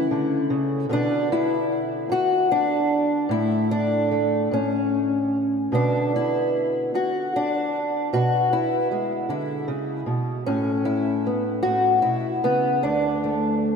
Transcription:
Already playing: C#3 E3 A3 C#4 E4
0.11 D3
0.50 C#3
0.89 B2 D3 B3 D4
1.32 E4
2.09 F#4, muted steel-string acoustic guitar stroke
2.51 D4
3.29 A2 E4
3.71 D4
4.11 A3
4.51 A2 C#4
5.72 B2 D3 B3 D4
6.16 E4
6.94 F#4, muted steel-string acoustic guitar stroke
7.36 D4
8.13 B2 F#4
8.53 E4
8.91 G#3
9.29 D3 E4
9.68 C#3
10.06 B2
10.46 A2 C#4
10.85 E4
11.27 B3
11.63 A2 F#4
12.02 B2 E4
12.44 C#3 B3
12.83 D2 D4
13.24 A3

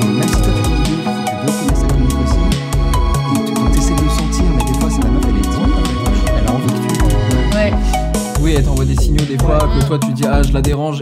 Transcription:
Already playing: B2 B4 F#5 D#6
0.00 G#3 D#4 G#5, closed hi-hat
0.07 F#4
0.23 G#3, closed hi-hat
0.28 closed hi-hat
0.33 G#2, kick, closed hi-hat
0.38 closed hi-hat
0.44 closed hi-hat
0.64 G#1, closed hi-hat
0.85 G#3, snare, closed hi-hat
1.06 G#3 F#5
1.27 D#5 F#5, closed hi-hat
1.48 G#3 B4, open hi-hat
1.64 C#3 B3
1.68 C#2 C#3 E4 E5 G#5 C#6, kick, closed hi-hat
1.73 G#4
1.89 C#2 C#3, kick, closed hi-hat
2.10 closed hi-hat
2.31 C#2, kick
2.52 C#3, snare, closed hi-hat
2.73 C#2 C#3, kick, closed hi-hat
2.93 C#2 B5, kick, closed hi-hat
3.14 C#3, closed hi-hat
3.30 C#3 A3
3.35 A3 E4 E5, closed hi-hat
3.40 G#4
3.56 A3, closed hi-hat
3.66 A1, kick
3.77 closed hi-hat
3.98 A1, closed hi-hat
4.18 A3, snare, closed hi-hat
4.37 A1 C#3 A3 E4, kick
4.42 G#4
4.60 G#5, closed hi-hat
4.67 closed hi-hat
4.74 closed hi-hat
4.81 A3, closed hi-hat
4.97 C#3 B3
5.02 B1 B3 D#4 B4 D#5 F#5 C#6, kick, closed hi-hat
5.07 F#4
5.23 B1 B3, kick, closed hi-hat
5.44 closed hi-hat
5.54 F#3
5.64 B1, kick
5.85 B3, snare, closed hi-hat
5.96 B2
6.06 B1 B3, kick, closed hi-hat
6.27 B1 D#5, kick, closed hi-hat
6.48 B3, closed hi-hat
6.64 B2 G#3
6.69 G#3 D#4 G#4 F#5 B5, closed hi-hat
6.73 F#4
6.89 G#3, closed hi-hat
6.95 closed hi-hat
7.00 G#2, kick, closed hi-hat
7.05 closed hi-hat
7.10 closed hi-hat
7.31 G#1, closed hi-hat
7.52 G#3, snare, closed hi-hat
7.62 G#2
7.73 G#1 G#3 F#5, kick
7.93 D#5 F#5, closed hi-hat
8.04 A1
8.14 G#3 B4, open hi-hat
8.35 C#2 C#3, kick, closed hi-hat, crash
8.56 C#2 C#3, kick, closed hi-hat
8.77 closed hi-hat
8.98 C#2, kick
9.18 C#3, snare, closed hi-hat
9.39 C#2 C#3, kick, closed hi-hat
9.60 C#2 B5, kick, closed hi-hat
9.81 C#3, closed hi-hat
10.02 A3, closed hi-hat
10.23 A3, closed hi-hat
10.33 A1, kick
10.44 closed hi-hat
10.64 A1, closed hi-hat

